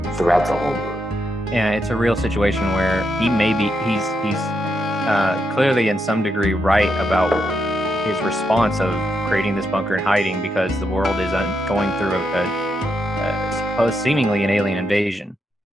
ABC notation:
X:1
M:6/8
L:1/16
Q:3/8=56
K:C#m
V:1 name="Clean electric guitar"
[G,,G]2 ^B,2 D2 G,2 G2 D2 | C,2 E4 E2 G2 E2 | G,,2 D2 C2 D2 G2 D2 | D,2 F2 D2 F2 A2 F2 |
G,,2 D2 ^B,2 D2 G2 D2 | C,2 E2 B,2 E2 G2 E2 | G,,2 D2 ^B,2 D2 G2 D2 |]
V:2 name="Tenor saxophone"
^B,8 z4 | z2 E4 C2 ^B,4 | C8- C2 z2 | z2 D2 F2 D4 C2 |
^B,8 z4 | z2 E4 C2 B,4 | ^B,8- B,2 z2 |]
V:3 name="Steel-string acoustic guitar"
[D,G]2 ^B,2 G,2 B,2 G2 G,2 | E,2 G,2 G2 G,2 G2 G,2 | D,2 G,2 G2 G,2 G2 G,2 | F,2 A,2 F2 A,2 F2 A,2 |
^B,2 B,2 G2 B,2 F G B,2 | B,2 B,2 G2 B,2 G2 B,2 | ^B,2 B,2 G2 B,2 G2 B,2 |]
V:4 name="Fingered electric bass" clef=bass
G,,,6 G,,,4 G,,,2 | C,,12 | z12 | D,,12 |
G,,,12 | C,,12 | G,,,12 |]